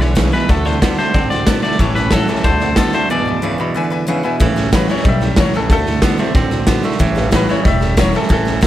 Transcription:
Already playing: B1 E2 D3
0.00 D4 E4 B4 C#5 E5 G#5, snare
0.15 E2 C#3 E3 G#3 D4 E4 B4 E5 G#5, kick, snare, hi-hat pedal
0.32 E2 B2 D4 E4 B4 E5 G#5, snare
0.49 D2 D3 A3 C4 F#4 A4 D5 F#5 A5, kick, snare
0.65 C4 F#4 A4 C5 D5 F#5 A5, snare
0.82 D3 A3 B3 C4 F#4 A4 D5 F#5 A5, kick, snare, hi-hat pedal
0.98 D3 A3 C4 F#4 A4 C5 D5 F#5 A5, snare
1.14 A1 D3 A3 C4 A4 D5 F#5 A5, kick, snare
1.30 C4 F#4 A4 D5 F#5 C6, snare
1.46 D3 A3 B3 C4 F#4 A4 D5 F#5 A5, kick, snare, hi-hat pedal
1.62 D3 A3 C4 F#4 A4 D5 F#5 A5, snare
1.71 snare
1.78 A1 A2 E3 G3 C#4 G4 A4 C#5 E5 A5, kick, snare
1.95 G3 C#4 G4 A4 B4 C#5 E5 A5, snare
2.11 A2 E3 F#3 G3 C#4 G4 A4 C#5 E5 A5, kick, snare, hi-hat pedal
2.27 A2 E3 G3 C#4 G4 A4 C#5 E5 A5, snare
2.36 snare
2.43 D2 D3 A3 C4 F#4 A4 C5 D5 F#5 A5, kick, snare
2.60 C4 F#4 A4 D5 F#5 A5, snare
2.76 D3 A3 B3 C4 F#4 A4 D5 F#5 C6, kick, snare, hi-hat pedal
2.93 D3 A3 C4 F#4 A4 C5 D5 F#5 A5, snare
3.10 E2 B2 E3 G#3 D4 E4 B4 D5 E5 G#5
3.27 D4 E4 B4 E5 G#5
3.42 E2 C#3 E3 G#3 D4 E4 B4 E5 G#5
3.58 E2 B2 D4 E4 B4 E5 B5
3.74 E2 D3 G#3 D4 E4 B4 E5 G#5
3.90 D4 E4 B4 E5 G#5 B5
4.07 E2 C#3 E3 G#3 D4 E4 B4 E5 F#5 G#5
4.23 E2 B2 D4 E4 B4 E5 G#5
4.40 A1 A2 C#3 E3 G3 B3 C#4 G4 A4, kick, snare
4.56 G3 C#4 G4 A4, snare
4.72 A2 E3 F#3 G3 C#4 G4 A4 B4, kick, snare, hi-hat pedal
4.89 A2 E3 G3 C#4 G4 A4 C#5, snare
4.97 snare
5.04 B1 A2 C#3 G3 B3 C#4 G4 A4 D#5, kick, snare
5.09 E5
5.21 G3 C#4 G4 A4, snare
5.36 C#2 A2 E3 F#3 G3 C#4 G4 A4 C#5, kick, snare, hi-hat pedal
5.53 A2 E3 G3 C#4 G4 A4, snare
5.68 D2 D3 A3 C4 F#4 G#4 A4, kick, snare
5.73 A4
5.86 C4 F#4 A4, snare
6.02 D3 A3 B3 C4 F#4 A4, kick, snare, hi-hat pedal
6.18 D3 E3 F#3 A3 C4 F#4 A4, snare
6.35 A1 D3 A3 C4 F#4 A4, kick, snare
6.51 C4 F#4 A4, snare
6.67 D3 A3 B3 C4 F#4 A4, kick, snare, hi-hat pedal
6.83 D3 A3 C4 F#4 A4, snare
6.92 snare
6.99 A1 A2 E3 G3 C#4 G4 A4, kick, snare
7.15 C#3 G3 B3 C#4 G4 A4, snare
7.31 A2 E3 F#3 G3 C#4 G4 A4, kick, snare, hi-hat pedal
7.35 B4
7.48 A2 E3 G3 C#4 A4 C#5, snare
7.63 E1 A2 G3 C#4 G4 A4 D#5, kick, snare
7.68 E5
7.81 G3 C#4 G4 A4, snare
7.97 A2 E3 F#3 G3 C#4 G4 A4 C#5, kick, snare, hi-hat pedal
8.13 A2 E3 G3 C#4 G4 A4, snare
8.23 snare
8.28 A1 A2 E3 G3 C#4 G4 G#4 A4, kick, snare
8.33 A4
8.45 G3 C#4 G4 A4, snare
8.61 A2 E3 F#3 G3 C#4 G4 A4, kick, snare, hi-hat pedal

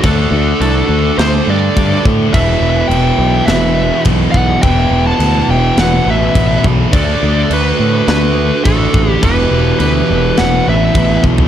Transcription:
0.02 D2 D3 A3 D4 A4, kick, crash
0.07 F#4
0.31 D2
0.60 C2 F#4 A4, crash
0.89 D2
1.18 D2 A4 C5, snare, crash
1.47 G2 A4 D5
1.77 G2, kick, crash
2.05 A2, kick
2.33 E1 E2 B2 E3 B4 E5, kick, crash
2.61 E1
2.88 E1 E5 G5, crash
3.18 B1
3.46 E1 B4 E5, snare, crash
4.05 B1, kick, crash
4.31 B1 D5 F#5, kick
4.62 E1 E2 B2 E3 E5 G5, kick, crash
4.91 E1
5.06 F#5 A5
5.19 D2, crash
5.49 E1 E5 G5
5.77 E1 B4 F#5, snare, crash
6.06 A1 B4 E5
6.35 A1, kick, crash
6.64 B1, kick
6.93 D2 D3 A3 D4 A4 D5, kick, crash
7.23 D2
7.50 D2 F#4 B4, crash
7.80 A2
8.08 D2 F#4 B4, snare, crash
8.64 A1 F#4 A4, kick, crash
8.94 A1, kick
9.08 E4 G4
9.23 E1 E2 B2 E3 G4 B4, kick, crash
9.51 E1
9.79 D2 G4 B4, crash
10.10 E1
10.37 E1 B4 F#5, snare, crash
10.67 A1 B4 E5
10.95 A1, kick, crash
11.24 B1, kick
11.38 floor tom

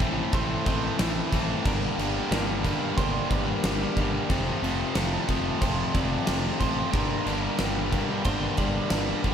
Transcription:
Already playing: C4 A4 G5
0.00 A1 A2 E3 A3 C4 E4, kick, crash
0.33 A1 A2 E3 A3 C4 E4 C5, kick, crash
0.66 A1 A2 E3 A3 C4 E4 D#5, kick, crash
0.99 A1 A2 E3 A3 C4 E4, snare, crash
1.32 A1 A2 E3 A3 C4 E4 A4, kick, crash
1.64 G1 G2 D3 G3 A#3 D4 F4 A#4 G5, kick, crash
1.98 G1 G2 D3 G3 A#3 D4, crash
2.31 G1 G2 D3 G3 A#3 D4 A#4, snare, crash
2.64 G2 D3 G3 A#3 D4, kick, crash
2.97 G1 G2 D3 G3 A#3 D4 C5, kick, crash
3.30 G1 G2 D3 G3 A#3 D4 D5, kick, crash
3.63 G1 G2 D3 G3 A#3 D4, snare, crash
3.96 G1 G2 D3 G3 A#3 D4 G4, kick, crash
4.29 F1 F2 C3 F3 A3 C4 A4 C5 A5, kick, crash
4.62 F1 F2 C3 F3 A3 C4, crash
4.95 F1 F2 C3 F3 A3 C4 A4, snare, crash
5.28 F1 F2 C3 F3 A3 C4, kick, crash
5.61 F1 F2 C3 F3 A3 C4 C5, kick, crash
5.93 F1 F2 C3 F3 A3 C4 D5, kick, crash
6.26 F1 F2 C3 F3 A3 C4, snare, crash
6.59 A1 F2 C3 F3 A3 C4 C5, kick, crash
6.93 G1 G2 D3 G3 A#3 D4 A#4 G5, kick, crash
7.26 G1 G2 D3 G3 A#3 D4, crash
7.59 G1 G2 D3 G3 A#3 D4 A#4, snare, crash
7.92 G2 D3 G3 A#3 D4, kick, crash
8.25 G1 G2 D3 G3 A#3 D4 C5, kick, crash
8.57 G1 G2 D3 G3 A#3 D4 D5, kick, crash
8.90 G1 G2 D3 G3 A#3 D4, snare, crash
9.23 G1 G2 D3 G3 A#3 D4 G4, kick, crash

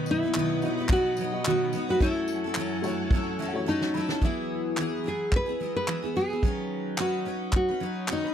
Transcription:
Already playing: B2 D#3 F#3 B3 D#4 F#4 B4 D#5 F#5
0.06 tambourine
0.11 E4
0.22 F#3 B3 D#4 B4
0.34 B2 D#3 F#3 B3 D#4 B4, clap
0.61 F#3 B3 D#4 F#4 B4 D#5, tambourine
0.77 F#3 B3 D#4 B4
0.89 F#3 B3 F#4, kick, clap
0.93 D#4 B4
1.17 F#3 B3, tambourine
1.21 D#4 B4
1.31 B3 D#4 F#4 D#5
1.45 B2 D#3 F#3 B3 D#4 F#4 B4, clap
1.73 F#3 B3 D#4 B4, tambourine
1.89 F#3 B3 D#4 F#4 B4
1.99 F#2 F#3 A3 C#4 E4 F#4 A4 C#5 F#5 G#5, kick
2.28 tambourine
2.44 C#4 E4 A4
2.55 F#3 C#4 E4, clap
2.59 A4
2.82 F#3 A3 E4 F#4 C#5, tambourine
2.86 C#4 E4 A4
3.11 F#3 C#4 E4 A4, kick
3.39 F#3 C#4 E4 A4 E5
3.48 F#5
3.54 E3 A3 F#4 C#5
3.66 F#3 C#4 D#4 E4 A4 A5
3.81 snare
3.94 F#3 C#4 E4 A4 B5
4.09 C#4 E4 A4, snare
4.21 E3 F#3 B3 E4 G#4, kick
4.77 E3 F#3 B3 E4 G#4, clap
5.04 F#3 B3 E4 G#4
5.08 G#4
5.32 kick, clap
5.36 B4
5.46 B3 E4 G#4
5.60 F#3 B3 E4 G#4
5.76 B4
5.87 E3 F#3 B3 E4 G#4, clap
6.02 B3 E4 G#4
6.16 F#3 B3 E4 G#4
6.30 B3 E4 G#4
6.43 D#3 F#3 C#4 D#4 B4, kick
6.97 D#3 F#3 C#4 D#4 F#4 B4, clap
7.25 F#3 C#4 D#4 B4
7.52 F#4, kick, clap
7.69 C#4 D#4 B4
7.80 F#3 C#4 D#4 B4
8.08 D#3 F#3 C#4 D#4 B4, clap
8.13 D#4
8.24 C#4 D#4 B4

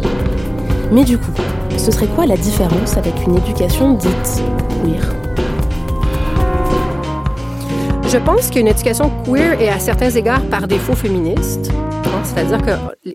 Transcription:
0.03 B1 G3 C#4 D#4 F#4 A#4, snare, closed hi-hat
0.12 B4
0.26 kick, snare
0.36 A1, closed hi-hat
0.69 G#1 D#3 G#3 C#4 F#4 B4, kick, closed hi-hat
1.03 kick, closed hi-hat
1.36 F#1 F#3, snare, closed hi-hat
1.69 D#3 G#3 C#4 F#4 B4, closed hi-hat
1.93 kick
2.03 A#1 G#3, closed hi-hat
2.26 A#3
2.36 G#3, closed hi-hat
2.57 kick
2.69 B1, snare, closed hi-hat
2.93 kick
3.03 F#1 B3, closed hi-hat
3.37 F1, kick, closed hi-hat
3.69 D#4, kick, closed hi-hat
3.93 B3
4.02 G#1, snare, closed hi-hat
4.36 G#3 B3 D4 F4 A#4, closed hi-hat
4.59 kick
4.68 A#1 G#3 B3 D4 F4 A#4, closed hi-hat
5.02 kick, closed hi-hat
5.36 D2, snare, closed hi-hat
5.59 kick
5.70 E2, closed hi-hat
6.03 D#2, kick, crash, shaker
6.24 shaker
6.36 F#4, kick, closed hi-hat, shaker
6.57 shaker
6.70 C#2, snare, closed hi-hat, low conga, shaker
6.91 D4, high conga, shaker
7.02 D#4, closed hi-hat, low conga, shaker
7.24 kick, shaker
7.36 A#1 C#4, closed hi-hat, high conga, shaker
7.58 high conga, shaker
7.69 D#3 G#3 C#4 F4 A#4, closed hi-hat, shaker
7.77 F#4
7.90 kick, high conga, shaker
8.03 B1, snare, closed hi-hat, shaker
8.25 kick, shaker
8.36 B3, closed hi-hat, low conga, shaker
8.58 shaker
8.70 A#1 A#3, kick, closed hi-hat, shaker
8.91 shaker
9.03 kick, closed hi-hat, shaker
9.24 G#3, closed hi-hat, shaker
9.36 C#2 G#3 A#3 C#4 E4 G#4, snare, closed hi-hat, low conga, shaker
9.58 high conga, shaker
9.69 F#3, closed hi-hat, low conga, shaker
9.92 kick, shaker
10.03 D#2 G3, closed hi-hat, high conga, shaker
10.25 high conga, shaker
10.35 F3 A#3 C#4 D#4 G4, kick, closed hi-hat, shaker
10.59 high conga, shaker
10.70 A1, snare, closed hi-hat, shaker
10.91 kick, snare, shaker
11.03 closed hi-hat, low conga, shaker
11.24 shaker
11.35 G#1 D#3 G#3 C#4 F#4 A#4, kick, closed hi-hat, shaker
11.57 shaker
11.69 D#4, kick, closed hi-hat, shaker
11.90 closed hi-hat, shaker
12.03 B1, snare, closed hi-hat, low conga, shaker
12.24 B3, high conga, shaker
12.35 D#3 G#3 C#4 F#4 A#4, closed hi-hat, low conga, shaker
12.39 C#4
12.57 kick, shaker
12.70 D#2 B3, closed hi-hat, high conga, shaker

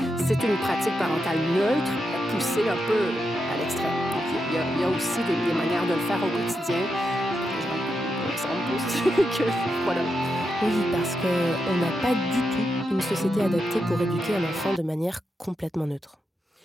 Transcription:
Already playing: C4 C5
0.00 F2 C3 F4 F5
0.19 F2 C3 E4 E5
0.39 C3 G3 C4
0.60 G4 G5
1.00 F4 F5
1.17 C3 G3 C4 E4
1.21 E5
1.58 C4 C5
1.97 A#2 F3 A#3 D4 D5
2.39 C4 C5
2.57 A#3 A#4
2.75 A#2 F3 A#3
3.18 F4 F5
3.34 F2 C3 F3 E4
3.39 E5
3.76 G4 G5
4.14 F2 C3 F3 F4 F5
4.34 E4 E5
4.74 D4 D5
4.92 A#2 F3 A#3
5.13 F4 F5
5.53 E4 E5
5.70 A#2 F3 A#3 D4
5.76 D5
6.33 F4 F5
6.52 E4 E5
6.69 C3 G3 C4
6.90 G4 G5
7.31 F4 F5
7.46 C3 G3 C4
7.50 E4 E5
7.88 C4 C5
8.25 A#2 F3 A#3 D4
8.30 D5
8.66 C4 C5
8.85 A#3 A#4
9.05 A#2 F3 A#3
9.47 G4 G5
9.65 F2 C3 F3 F4 F5
10.05 A4 A5
10.42 F2 C3 F3 G4
10.48 G5
10.65 F4 F5
11.02 E4 E5
11.21 C3 G3 C4
11.42 E4 E5
11.81 D4 D5
12.00 C3 G3 C4 C5
12.81 C4 C5
12.99 C3 E3 G3 C4 E4
13.19 C3 G3
13.40 C3 F3 G3 F4
13.58 A#2 F3 A#3
13.79 A#2 F3 F4
13.99 A#2 F3
14.18 A#2 E3 F3 A#3 E4
14.38 C3 G3 C4
14.57 C3 G3 C4 C5

